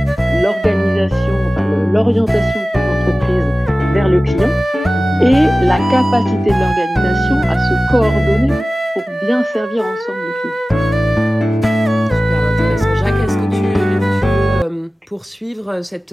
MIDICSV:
0, 0, Header, 1, 4, 480
1, 0, Start_track
1, 0, Key_signature, 2, "minor"
1, 0, Tempo, 468019
1, 181, Time_signature, 9, 3, 24, 8
1, 14993, End_track
2, 0, Start_track
2, 0, Title_t, "Shakuhachi"
2, 0, Program_c, 0, 77
2, 64, Note_on_c, 0, 74, 66
2, 174, Note_off_c, 0, 74, 0
2, 178, Note_on_c, 0, 76, 84
2, 658, Note_on_c, 0, 74, 81
2, 673, Note_off_c, 0, 76, 0
2, 1127, Note_off_c, 0, 74, 0
2, 1133, Note_on_c, 0, 73, 67
2, 2054, Note_off_c, 0, 73, 0
2, 2333, Note_on_c, 0, 76, 84
2, 2813, Note_on_c, 0, 74, 80
2, 2828, Note_off_c, 0, 76, 0
2, 3287, Note_on_c, 0, 73, 69
2, 3302, Note_off_c, 0, 74, 0
2, 3765, Note_on_c, 0, 69, 73
2, 3780, Note_off_c, 0, 73, 0
2, 4310, Note_off_c, 0, 69, 0
2, 4496, Note_on_c, 0, 74, 89
2, 4981, Note_on_c, 0, 78, 86
2, 4996, Note_off_c, 0, 74, 0
2, 5448, Note_off_c, 0, 78, 0
2, 5454, Note_on_c, 0, 79, 87
2, 5932, Note_on_c, 0, 83, 95
2, 5948, Note_off_c, 0, 79, 0
2, 6439, Note_off_c, 0, 83, 0
2, 6666, Note_on_c, 0, 80, 88
2, 7137, Note_on_c, 0, 78, 87
2, 7152, Note_off_c, 0, 80, 0
2, 7621, Note_on_c, 0, 76, 85
2, 7636, Note_off_c, 0, 78, 0
2, 7741, Note_on_c, 0, 78, 93
2, 7757, Note_off_c, 0, 76, 0
2, 8215, Note_off_c, 0, 78, 0
2, 8221, Note_on_c, 0, 76, 80
2, 8666, Note_off_c, 0, 76, 0
2, 8703, Note_on_c, 0, 74, 77
2, 8822, Note_on_c, 0, 76, 88
2, 8838, Note_off_c, 0, 74, 0
2, 9219, Note_off_c, 0, 76, 0
2, 9219, Note_on_c, 0, 76, 52
2, 9303, Note_on_c, 0, 74, 76
2, 9319, Note_off_c, 0, 76, 0
2, 9785, Note_on_c, 0, 73, 65
2, 9800, Note_off_c, 0, 74, 0
2, 10022, Note_off_c, 0, 73, 0
2, 10028, Note_on_c, 0, 69, 69
2, 10266, Note_on_c, 0, 71, 79
2, 10282, Note_off_c, 0, 69, 0
2, 10972, Note_on_c, 0, 73, 97
2, 10987, Note_off_c, 0, 71, 0
2, 11205, Note_on_c, 0, 74, 85
2, 11220, Note_off_c, 0, 73, 0
2, 11693, Note_off_c, 0, 74, 0
2, 11927, Note_on_c, 0, 76, 97
2, 12172, Note_on_c, 0, 73, 91
2, 12187, Note_off_c, 0, 76, 0
2, 12413, Note_on_c, 0, 71, 89
2, 12429, Note_off_c, 0, 73, 0
2, 13130, Note_on_c, 0, 69, 84
2, 13145, Note_off_c, 0, 71, 0
2, 13367, Note_off_c, 0, 69, 0
2, 13373, Note_on_c, 0, 67, 75
2, 13825, Note_off_c, 0, 67, 0
2, 14120, Note_on_c, 0, 66, 79
2, 14336, Note_off_c, 0, 66, 0
2, 14359, Note_on_c, 0, 71, 82
2, 14595, Note_on_c, 0, 73, 87
2, 14610, Note_off_c, 0, 71, 0
2, 14993, Note_off_c, 0, 73, 0
2, 14993, End_track
3, 0, Start_track
3, 0, Title_t, "Hollow-body jazz guitar"
3, 0, Program_c, 1, 26
3, 2815, Note_on_c, 1, 62, 56
3, 2820, Note_on_c, 1, 66, 52
3, 2829, Note_on_c, 1, 68, 49
3, 3297, Note_off_c, 1, 66, 0
3, 3298, Note_off_c, 1, 62, 0
3, 3299, Note_off_c, 1, 68, 0
3, 3897, Note_on_c, 1, 69, 73
3, 3903, Note_on_c, 1, 64, 56
3, 3910, Note_on_c, 1, 61, 58
3, 4285, Note_off_c, 1, 61, 0
3, 4286, Note_off_c, 1, 64, 0
3, 4286, Note_off_c, 1, 69, 0
3, 4380, Note_on_c, 1, 69, 66
3, 4385, Note_on_c, 1, 64, 53
3, 4390, Note_on_c, 1, 61, 53
3, 4499, Note_off_c, 1, 61, 0
3, 4499, Note_off_c, 1, 64, 0
3, 4500, Note_off_c, 1, 69, 0
3, 4857, Note_on_c, 1, 61, 63
3, 4864, Note_on_c, 1, 69, 70
3, 4868, Note_on_c, 1, 62, 50
3, 5245, Note_off_c, 1, 61, 0
3, 5247, Note_off_c, 1, 62, 0
3, 5247, Note_off_c, 1, 69, 0
3, 5340, Note_on_c, 1, 69, 74
3, 5344, Note_on_c, 1, 62, 59
3, 5349, Note_on_c, 1, 61, 58
3, 5459, Note_off_c, 1, 61, 0
3, 5459, Note_off_c, 1, 62, 0
3, 5459, Note_off_c, 1, 69, 0
3, 5576, Note_on_c, 1, 59, 62
3, 5583, Note_on_c, 1, 67, 72
3, 5584, Note_on_c, 1, 64, 51
3, 5771, Note_off_c, 1, 59, 0
3, 5772, Note_off_c, 1, 64, 0
3, 5773, Note_off_c, 1, 67, 0
3, 5816, Note_on_c, 1, 59, 58
3, 5823, Note_on_c, 1, 64, 48
3, 5823, Note_on_c, 1, 67, 66
3, 5914, Note_off_c, 1, 59, 0
3, 5914, Note_off_c, 1, 64, 0
3, 5916, Note_off_c, 1, 67, 0
3, 5942, Note_on_c, 1, 67, 69
3, 5947, Note_on_c, 1, 64, 51
3, 5951, Note_on_c, 1, 59, 51
3, 6326, Note_off_c, 1, 59, 0
3, 6327, Note_off_c, 1, 64, 0
3, 6328, Note_off_c, 1, 67, 0
3, 6414, Note_on_c, 1, 67, 70
3, 6417, Note_on_c, 1, 64, 56
3, 6419, Note_on_c, 1, 59, 62
3, 6654, Note_off_c, 1, 59, 0
3, 6655, Note_off_c, 1, 64, 0
3, 6656, Note_off_c, 1, 67, 0
3, 7136, Note_on_c, 1, 56, 48
3, 7143, Note_on_c, 1, 62, 47
3, 7147, Note_on_c, 1, 66, 49
3, 7617, Note_off_c, 1, 56, 0
3, 7619, Note_off_c, 1, 62, 0
3, 7619, Note_off_c, 1, 66, 0
3, 8216, Note_on_c, 1, 64, 67
3, 8219, Note_on_c, 1, 61, 57
3, 8222, Note_on_c, 1, 57, 55
3, 8604, Note_off_c, 1, 57, 0
3, 8605, Note_off_c, 1, 61, 0
3, 8606, Note_off_c, 1, 64, 0
3, 8701, Note_on_c, 1, 64, 61
3, 8704, Note_on_c, 1, 61, 44
3, 8711, Note_on_c, 1, 57, 54
3, 8819, Note_off_c, 1, 57, 0
3, 8820, Note_off_c, 1, 61, 0
3, 8821, Note_off_c, 1, 64, 0
3, 10982, Note_on_c, 1, 57, 58
3, 10987, Note_on_c, 1, 62, 49
3, 10994, Note_on_c, 1, 64, 56
3, 11565, Note_off_c, 1, 57, 0
3, 11565, Note_off_c, 1, 62, 0
3, 11565, Note_off_c, 1, 64, 0
3, 11700, Note_on_c, 1, 64, 89
3, 11703, Note_on_c, 1, 62, 64
3, 11708, Note_on_c, 1, 57, 75
3, 12478, Note_off_c, 1, 57, 0
3, 12478, Note_off_c, 1, 62, 0
3, 12479, Note_off_c, 1, 64, 0
3, 12905, Note_on_c, 1, 57, 69
3, 12906, Note_on_c, 1, 62, 57
3, 12912, Note_on_c, 1, 64, 76
3, 13001, Note_off_c, 1, 62, 0
3, 13002, Note_off_c, 1, 57, 0
3, 13002, Note_off_c, 1, 64, 0
3, 13022, Note_on_c, 1, 64, 73
3, 13027, Note_on_c, 1, 62, 57
3, 13032, Note_on_c, 1, 57, 59
3, 13144, Note_off_c, 1, 62, 0
3, 13144, Note_off_c, 1, 64, 0
3, 13145, Note_off_c, 1, 57, 0
3, 13385, Note_on_c, 1, 57, 63
3, 13390, Note_on_c, 1, 67, 74
3, 13392, Note_on_c, 1, 59, 53
3, 13579, Note_off_c, 1, 57, 0
3, 13579, Note_off_c, 1, 59, 0
3, 13581, Note_off_c, 1, 67, 0
3, 13619, Note_on_c, 1, 57, 60
3, 13621, Note_on_c, 1, 59, 50
3, 13627, Note_on_c, 1, 67, 55
3, 13815, Note_off_c, 1, 57, 0
3, 13818, Note_off_c, 1, 59, 0
3, 13818, Note_off_c, 1, 67, 0
3, 13861, Note_on_c, 1, 57, 71
3, 13867, Note_on_c, 1, 59, 56
3, 13873, Note_on_c, 1, 67, 71
3, 13961, Note_off_c, 1, 57, 0
3, 13962, Note_off_c, 1, 59, 0
3, 13963, Note_off_c, 1, 67, 0
3, 13983, Note_on_c, 1, 67, 73
3, 13986, Note_on_c, 1, 59, 58
3, 13991, Note_on_c, 1, 57, 57
3, 14469, Note_off_c, 1, 57, 0
3, 14469, Note_off_c, 1, 59, 0
3, 14470, Note_off_c, 1, 67, 0
3, 14586, Note_on_c, 1, 57, 76
3, 14593, Note_on_c, 1, 59, 64
3, 14593, Note_on_c, 1, 67, 87
3, 14993, Note_off_c, 1, 57, 0
3, 14993, Note_off_c, 1, 59, 0
3, 14993, Note_off_c, 1, 67, 0
3, 14993, End_track
4, 0, Start_track
4, 0, Title_t, "Picked electric bass"
4, 0, Program_c, 2, 34
4, 0, Note_on_c, 2, 37, 76
4, 106, Note_off_c, 2, 37, 0
4, 182, Note_on_c, 2, 35, 75
4, 397, Note_off_c, 2, 35, 0
4, 656, Note_on_c, 2, 42, 84
4, 1089, Note_off_c, 2, 42, 0
4, 1137, Note_on_c, 2, 35, 80
4, 1569, Note_off_c, 2, 35, 0
4, 1620, Note_on_c, 2, 43, 73
4, 2266, Note_off_c, 2, 43, 0
4, 2335, Note_on_c, 2, 35, 78
4, 2552, Note_off_c, 2, 35, 0
4, 2816, Note_on_c, 2, 35, 84
4, 3247, Note_off_c, 2, 35, 0
4, 3295, Note_on_c, 2, 35, 77
4, 3727, Note_off_c, 2, 35, 0
4, 3773, Note_on_c, 2, 37, 82
4, 4421, Note_off_c, 2, 37, 0
4, 4492, Note_on_c, 2, 35, 81
4, 4709, Note_off_c, 2, 35, 0
4, 4974, Note_on_c, 2, 42, 79
4, 5405, Note_off_c, 2, 42, 0
4, 5452, Note_on_c, 2, 35, 88
4, 5885, Note_off_c, 2, 35, 0
4, 5930, Note_on_c, 2, 43, 77
4, 6579, Note_off_c, 2, 43, 0
4, 6652, Note_on_c, 2, 35, 80
4, 6869, Note_off_c, 2, 35, 0
4, 7133, Note_on_c, 2, 35, 84
4, 7566, Note_off_c, 2, 35, 0
4, 7612, Note_on_c, 2, 35, 86
4, 8046, Note_off_c, 2, 35, 0
4, 8097, Note_on_c, 2, 37, 79
4, 8744, Note_off_c, 2, 37, 0
4, 10975, Note_on_c, 2, 33, 85
4, 11410, Note_off_c, 2, 33, 0
4, 11453, Note_on_c, 2, 45, 82
4, 11889, Note_off_c, 2, 45, 0
4, 11932, Note_on_c, 2, 45, 94
4, 12368, Note_off_c, 2, 45, 0
4, 12419, Note_on_c, 2, 33, 86
4, 13068, Note_off_c, 2, 33, 0
4, 13134, Note_on_c, 2, 31, 88
4, 13570, Note_off_c, 2, 31, 0
4, 13619, Note_on_c, 2, 43, 76
4, 14053, Note_off_c, 2, 43, 0
4, 14101, Note_on_c, 2, 43, 101
4, 14534, Note_off_c, 2, 43, 0
4, 14578, Note_on_c, 2, 31, 87
4, 14993, Note_off_c, 2, 31, 0
4, 14993, End_track
0, 0, End_of_file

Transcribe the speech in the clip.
l'organisation, enfin l'orientation de toute l'entreprise vers le client, mm-hmm. et la capacité de l'organisation à se coordonner pour bien servir ensemble le client. Super intéressant. Jacques, est-ce que tu, tu veux euh, poursuivre cette...